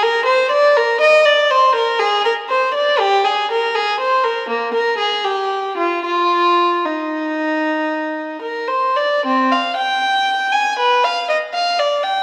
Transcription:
X:1
M:12/8
L:1/8
Q:3/8=79
K:Eb
V:1 name="Violin"
B c d B e d c B A B c d | G A B A c B B, B A G2 F | F3 E6 B c d | [K:Gphr] C f g3 a =B f e f d g |]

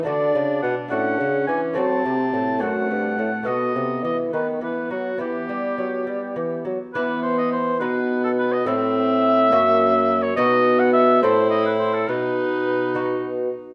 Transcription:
X:1
M:6/8
L:1/16
Q:3/8=70
K:Em
V:1 name="Oboe"
d4 f2 f4 ^g2 | a6 f6 | ^d4 d2 B2 B2 F2 | G8- G2 z2 |
B2 c ^d c2 B3 A B d | e8- e3 ^c | ^d3 f e2 c2 d B c A | B8- B2 z2 |]
V:2 name="Viola"
D6 ^C6 | C6 A,6 | B,6 B,6 | B,8- B,2 z2 |
B,6 B,6 | C6 ^A,6 | B,6 E6 | ^D8- D2 z2 |]
V:3 name="Lute"
[A,DF]6 [A,DF]6 | [A,CF]6 [A,CF]6 | [A,B,F]12 | [B,E]12 |
[B,E]6 [B,^D]6 | [A,CE]6 [^A,^CF]6 | [B,^DF]6 [CEA]6 | z6 [B,^DF]6 |]
V:4 name="Lute" clef=bass
D,2 ^C,2 B,,2 A,,2 C,2 E,2 | F,2 C,2 A,,2 F,,2 G,,2 A,,2 | B,,2 C,2 E,2 ^D,2 E,2 F,2 | E,2 G,2 F,2 G,2 E,2 F,2 |
E,6 B,,6 | A,,6 F,,6 | B,,6 A,,6 | B,,8- B,,2 z2 |]
V:5 name="Bassoon" clef=bass
D,2 ^C,2 B,,2 A,,2 C,2 E,2 | F,2 C,2 A,,2 F,,2 G,,2 A,,2 | B,,2 C,2 E,2 ^D,2 E,2 F,2 | E,2 G,2 F,2 G,2 E,2 F,2 |
E,6 B,,6 | A,,6 F,,6 | B,,6 A,,6 | B,,8- B,,2 z2 |]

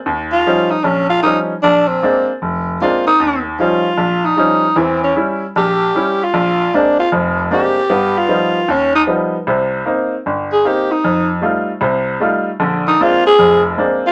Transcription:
X:1
M:4/4
L:1/8
Q:"Swing" 1/4=153
K:Bbmix
V:1 name="Tenor saxophone"
z F2 E _D F E z | D C2 z3 F E- | E z F3 E3 | C ^C z2 G3 F- |
F2 D F z2 G2- | G F3 _D ^D z2 | z4 z A G E- | E z6 z |
z E F A2 z2 F |]
V:2 name="Upright piano"
E,,2 [F,G,_DE] z B,,,2 [F,G,DE] z | B,,,2 [A,B,CD] z F,,,2 [A,B,CD] z | E,,2 [F,G,_DE] z B,,,2 [F,G,DE] z | [=E,,=E,]2 [G,^C=E] z B,,,2 [G,CE] z |
B,,,2 [A,B,CD] z [F,,,F,,]2 [A,B,CD] z | [G,,=B,]2 [F,G,B,^D] z ^D,,2 [F,G,B,D] z | [C,,C,]2 [B,CE] z G,,,2 [B,CE] z | F,,2 [G,=A,EF] z [C,,C,]2 [G,A,EF] z |
[B,,,D,]2 [A,B,CD] z [F,,,F,,]2 [A,B,CD] z |]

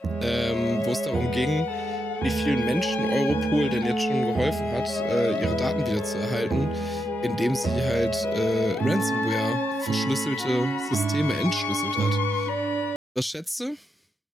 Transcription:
X:1
M:4/4
L:1/8
Q:1/4=56
K:E
V:1 name="Violin"
e2 f2 g3 f | e3 c B2 e2 | a2 b2 c'3 b |]
V:2 name="Violin"
c2 B A B c B A | G c B A G G c B | A c A F E G B =d |]
V:3 name="Viola" clef=bass
G, G, G, G, A, A, A, A, | G, G, G, G, G, G, G, G, | C C C C =D D D D |]
V:4 name="Cello" clef=bass
E,,2 E,,2 D,,2 D,,2 | E,,2 E,,2 E,,2 E,,2 | A,,2 A,,2 G,,2 G,,2 |]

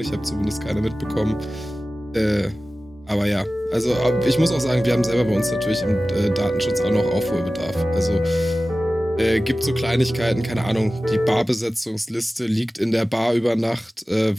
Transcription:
X:1
M:4/4
L:1/8
Q:1/4=63
K:D
V:1 name="Clarinet"
D6 z A | [K:Bm] B c2 d B3 c | B2 A G3 z A |]
V:2 name="Harp"
[D,,A,]2 [F,A,D]6 | [K:Bm] B,,, [B,D] [F,B,D] [B,D] F,, [B,D] [F,B,D] [B,D] | E,, [B,E] [G,B,E] [B,E] B,, [B,E] [G,B,E] [B,E] |]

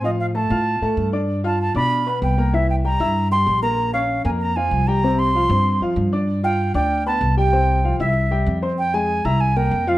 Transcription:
X:1
M:4/4
L:1/8
Q:1/4=192
K:Cphr
V:1 name="Flute"
e f =a4- a z | z =a a =b3 g2 | =e g b3 c'2 b- | b f2 a b a2 b- |
b c'4 z3 | z g2 g2 =a2 g- | g3 =e4 z | g a2 b a g2 f |]
V:2 name="Grand piano"
[F,Ff]2 [=A,=A=a] [Fff']2 [A,Aa]2 [=D=d=d']- | [=D=d=d'] [Fff']2 [Ddd']2 [=B,=B=b]2 [_B,_B_b] | [=E,=E=e]2 [G,Gg] [Ee=e']2 [G,Gg]2 [B,Bb]- | [B,Bb] [Ddd']2 [B,Bb]2 [F,Ff]2 [G,Gg] |
[C,Cc]2 [F,Ff] [Ccc']2 [F,Ff]2 [=D=d=d']- | [=D=d=d'] [Fff']2 [Ddd']2 [=B,=B=b]2 [G,Gg] | [C,Cc]2 [F,Ff] [=E=e=e']2 [G,Gg]2 [Ccc'] | z [A,Aa]2 [=E=e=e']2 [B,Bb]2 [F,Ff] |]
V:3 name="Upright bass" clef=bass
=A,,3 A,,2 A,, G,,2- | G,,3 =B,,3 C,,2- | C,,3 G,,3 B,,,2- | B,,,3 F,,3 C,,2- |
C,,3 G,,2 F,, G,,2- | G,,3 =D,,3 C,,2- | C,,3 C,,3 F,,2- | F,,3 C,,3 F,,2 |]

